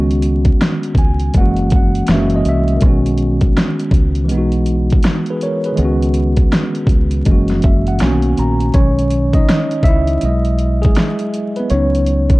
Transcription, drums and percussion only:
0.11 closed hi-hat
0.22 closed hi-hat
0.45 kick, closed hi-hat
0.61 snare, closed hi-hat
0.83 closed hi-hat
0.95 kick, closed hi-hat
1.20 closed hi-hat
1.34 kick, closed hi-hat
1.56 closed hi-hat
1.70 kick, closed hi-hat
1.95 closed hi-hat
2.07 snare, closed hi-hat
2.30 closed hi-hat
2.45 closed hi-hat
2.68 closed hi-hat
2.81 kick, closed hi-hat
3.06 closed hi-hat
3.18 closed hi-hat
3.41 kick, closed hi-hat
3.57 snare, closed hi-hat
3.79 closed hi-hat
3.91 kick, closed hi-hat
4.15 closed hi-hat
4.29 closed hi-hat
4.52 closed hi-hat
4.66 closed hi-hat
4.90 kick, closed hi-hat
5.03 snare, closed hi-hat
5.26 closed hi-hat
5.41 closed hi-hat
5.64 closed hi-hat
5.77 closed hi-hat
6.03 closed hi-hat
6.14 closed hi-hat
6.37 kick, closed hi-hat
6.52 snare, closed hi-hat
6.75 closed hi-hat
6.87 kick, closed hi-hat
7.11 closed hi-hat
7.25 kick, closed hi-hat
7.48 snare, closed hi-hat
7.62 kick, closed hi-hat
7.87 closed hi-hat
7.99 snare, closed hi-hat
8.22 closed hi-hat
8.37 closed hi-hat
8.60 closed hi-hat
8.74 kick, closed hi-hat
8.99 closed hi-hat
9.10 closed hi-hat
9.33 kick, closed hi-hat
9.49 snare, closed hi-hat
9.71 closed hi-hat
9.83 kick, closed hi-hat
10.07 closed hi-hat
10.21 closed hi-hat
10.45 closed hi-hat
10.59 closed hi-hat
10.83 kick, closed hi-hat
10.95 snare, closed hi-hat
11.19 closed hi-hat
11.34 closed hi-hat
11.56 closed hi-hat
11.70 closed hi-hat
11.95 closed hi-hat
12.06 closed hi-hat
12.30 kick, closed hi-hat

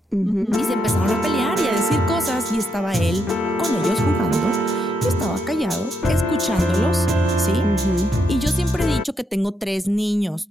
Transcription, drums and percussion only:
0.54 cabasa
0.88 mid tom, cabasa
1.08 cabasa
1.23 cabasa
1.57 cabasa
1.77 cabasa
1.91 mid tom, cabasa
2.26 cabasa
2.46 cabasa
2.60 cabasa
2.94 mid tom, cabasa
3.15 cabasa
3.29 cabasa
3.64 cabasa
3.84 cabasa
3.98 mid tom, cabasa
4.33 cabasa
4.53 cabasa
4.68 cabasa
5.02 mid tom, cabasa
5.22 cabasa
5.37 cabasa
5.71 cabasa
5.91 cabasa
6.05 mid tom, cabasa
6.40 cabasa
6.60 cabasa
6.74 cabasa
7.08 mid tom, cabasa
7.29 cabasa
7.44 cabasa
7.78 cabasa
7.98 cabasa
8.12 mid tom, cabasa
8.47 cabasa
8.67 cabasa
8.82 cabasa

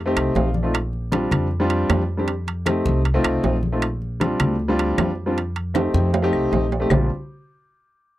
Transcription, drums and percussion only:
0.17 high conga, high timbale, claves
0.35 high conga, low timbale
0.54 high conga
0.74 high timbale, claves
0.93 high conga
1.12 high conga, high timbale, low timbale
1.31 high conga, low conga, high timbale, claves
1.51 high conga
1.70 high conga, high timbale
1.89 high conga, high timbale, low timbale, claves
2.28 high conga, high timbale
2.47 high conga, high timbale
2.66 high conga, high timbale, low timbale, claves
2.86 high conga
3.05 high conga, high timbale
3.24 high conga, high timbale, claves
3.44 high conga, low timbale
3.63 high conga
3.82 high timbale, claves
4.02 high conga
4.21 high conga, high timbale, low timbale
4.40 high conga, low conga, high timbale, claves
4.59 high conga
4.78 high conga, high timbale
4.98 high conga, high timbale, low timbale, claves
5.37 high conga, high timbale
5.56 high conga, high timbale
5.75 high conga, high timbale, claves
5.94 high conga
6.14 high conga, low timbale
6.33 high conga, claves
6.52 high conga, low timbale
6.72 low timbale
6.90 low conga, low timbale, claves

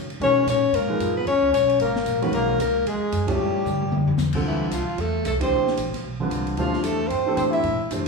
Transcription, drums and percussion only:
0.10 ride
0.21 ride
0.47 hi-hat pedal, ride
0.74 ride
1.00 hi-hat pedal, ride
1.27 ride
1.42 kick
1.54 hi-hat pedal, ride
1.69 ride
1.80 ride
1.96 snare
2.06 hi-hat pedal, ride
2.22 ride
2.33 ride
2.60 hi-hat pedal, ride
2.87 ride
3.12 hi-hat pedal, ride
3.27 kick, ride
3.66 hi-hat pedal, mid tom
3.82 mid tom
3.92 mid tom
4.08 floor tom
4.18 snare, hi-hat pedal
4.33 kick, crash
4.71 hi-hat pedal, ride
4.98 ride
5.25 hi-hat pedal, ride
5.40 kick, ride
5.67 snare
5.77 hi-hat pedal, ride
5.94 snare, ride
6.31 hi-hat pedal, ride
6.47 ride
6.57 ride
6.73 snare
6.84 hi-hat pedal, ride
7.10 ride
7.37 hi-hat pedal, ride
7.53 ride
7.64 ride
7.91 hi-hat pedal, ride

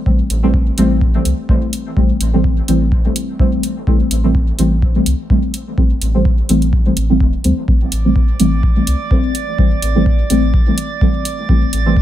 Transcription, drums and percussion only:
0.06 kick
0.30 closed hi-hat
0.54 kick
0.78 closed hi-hat
1.01 kick
1.25 closed hi-hat
1.49 kick
1.73 closed hi-hat
1.97 kick
2.21 closed hi-hat
2.44 kick
2.68 closed hi-hat
2.92 kick
3.16 closed hi-hat
3.40 kick
3.63 closed hi-hat
3.87 kick
4.11 closed hi-hat
4.35 kick
4.59 closed hi-hat
4.82 kick
5.06 closed hi-hat
5.30 kick
5.54 closed hi-hat
5.78 kick
6.02 closed hi-hat
6.25 kick
6.49 closed hi-hat
6.62 closed hi-hat
6.73 kick
6.97 closed hi-hat
7.20 kick
7.44 closed hi-hat
7.68 kick
7.92 closed hi-hat
8.16 kick
8.40 closed hi-hat
8.63 kick
8.87 closed hi-hat
9.11 kick
9.35 closed hi-hat
9.59 kick
9.82 closed hi-hat
10.06 kick
10.30 closed hi-hat
10.54 kick
10.78 closed hi-hat
11.01 kick
11.25 closed hi-hat
11.49 kick
11.73 closed hi-hat
11.97 kick

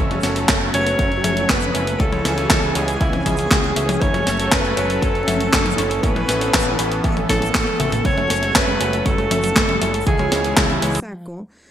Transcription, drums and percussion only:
0.11 closed hi-hat, high tom
0.23 snare, closed hi-hat
0.36 closed hi-hat
0.49 kick, snare, clap, closed hi-hat
0.61 closed hi-hat
0.74 closed hi-hat
0.87 closed hi-hat
0.99 kick, closed hi-hat
1.12 closed hi-hat
1.24 closed hi-hat, high tom
1.37 closed hi-hat
1.49 kick, snare, clap, closed hi-hat
1.62 closed hi-hat, high tom
1.75 closed hi-hat
1.87 closed hi-hat
2.00 kick, closed hi-hat
2.12 closed hi-hat, high tom
2.25 snare, closed hi-hat
2.38 closed hi-hat
2.50 kick, snare, clap, closed hi-hat
2.63 closed hi-hat
2.75 closed hi-hat
2.88 closed hi-hat
3.01 kick, closed hi-hat
3.13 closed hi-hat, high tom
3.26 kick, closed hi-hat, high tom
3.39 closed hi-hat
3.51 kick, snare, clap, closed hi-hat
3.64 closed hi-hat
3.76 closed hi-hat
3.89 closed hi-hat, high tom
4.02 kick, closed hi-hat
4.14 closed hi-hat, high tom
4.27 snare, closed hi-hat
4.40 closed hi-hat
4.52 kick, snare, clap, closed hi-hat
4.65 closed hi-hat
4.77 closed hi-hat
4.90 closed hi-hat
5.02 kick, closed hi-hat
5.15 closed hi-hat
5.28 closed hi-hat, high tom
5.41 closed hi-hat
5.53 kick, snare, clap, closed hi-hat
5.66 closed hi-hat, high tom
5.78 closed hi-hat
5.91 closed hi-hat
6.03 kick, closed hi-hat
6.16 closed hi-hat, high tom
6.29 snare, closed hi-hat
6.41 closed hi-hat
6.54 kick, snare, clap, closed hi-hat
6.67 closed hi-hat
6.79 closed hi-hat
6.92 closed hi-hat
7.04 kick, closed hi-hat
7.17 closed hi-hat, high tom
7.29 kick, snare, closed hi-hat, high tom
7.42 closed hi-hat
7.55 kick, snare, clap, closed hi-hat
7.67 closed hi-hat, high tom
7.80 closed hi-hat, mid tom
7.92 closed hi-hat, mid tom
8.05 kick, closed hi-hat
8.18 closed hi-hat, high tom
8.30 snare, closed hi-hat
8.43 closed hi-hat
8.55 kick, snare, clap, closed hi-hat
8.68 closed hi-hat
8.81 closed hi-hat
8.93 closed hi-hat
9.06 kick, closed hi-hat
9.18 closed hi-hat
9.31 closed hi-hat, high tom
9.44 closed hi-hat
9.56 kick, snare, clap, closed hi-hat
9.69 closed hi-hat, high tom
9.82 closed hi-hat
9.94 closed hi-hat
10.07 kick, closed hi-hat
10.19 closed hi-hat, high tom
10.32 snare, closed hi-hat
10.45 closed hi-hat
10.57 kick, snare, clap, closed hi-hat
10.70 closed hi-hat
10.82 closed hi-hat
10.95 closed hi-hat

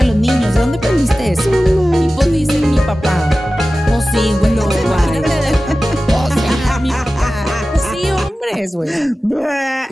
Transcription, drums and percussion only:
0.01 kick, closed hi-hat, cowbell
0.28 cross-stick, closed hi-hat, cowbell
0.42 closed hi-hat
0.56 kick, closed hi-hat, cowbell
0.83 cross-stick, closed hi-hat, cowbell
0.97 closed hi-hat
1.11 kick, cross-stick, closed hi-hat, cowbell
1.39 cross-stick, closed hi-hat
1.53 closed hi-hat
1.66 kick, closed hi-hat, cowbell
1.94 closed hi-hat
2.09 closed hi-hat
2.21 kick, closed hi-hat, cowbell
2.49 cross-stick, closed hi-hat, cowbell
2.64 closed hi-hat
2.76 kick, closed hi-hat, cowbell
3.03 cross-stick, closed hi-hat, cowbell
3.19 closed hi-hat
3.31 kick, cross-stick, closed hi-hat, cowbell
3.60 cross-stick, closed hi-hat
3.74 closed hi-hat
3.87 kick, closed hi-hat, cowbell
4.15 closed hi-hat
4.30 closed hi-hat
4.43 kick, closed hi-hat, cowbell
4.70 cross-stick, closed hi-hat, cowbell
4.86 closed hi-hat
4.98 kick, closed hi-hat, cowbell
5.26 closed hi-hat, cowbell
5.41 closed hi-hat
5.53 kick, cross-stick, closed hi-hat, cowbell
5.82 cross-stick, closed hi-hat
5.96 closed hi-hat
6.08 kick, snare, cowbell
6.37 snare
6.51 snare
6.64 kick, closed hi-hat
6.91 closed hi-hat
7.06 cross-stick, closed hi-hat
7.19 kick, closed hi-hat
7.47 cross-stick, closed hi-hat
7.62 closed hi-hat
7.75 kick, closed hi-hat
8.03 closed hi-hat
8.18 cross-stick, closed hi-hat

